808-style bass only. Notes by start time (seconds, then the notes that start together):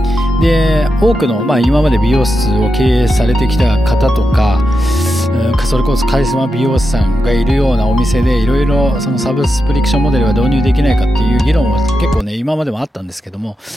Already playing: F#1
0.42 F#1
1.64 G#1
2.86 G#1
3.10 G#1
3.59 A#1
4.32 A#1
4.93 F2
5.54 D#1
6.76 D#1
7.00 D#1
7.49 F#1
8.22 F#1
9.44 G#1
10.66 G#1
10.91 G#1
11.40 A#1
12.12 A#1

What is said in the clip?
で、多くの、まあ今まで美容室を経営されてきた方とか、うん、それこそカリスマ美容師さんがいるようなお店でいろいろそのサブスプリクションモデルは導入できないかっていう議論は結構ね、今までもあったんですけども、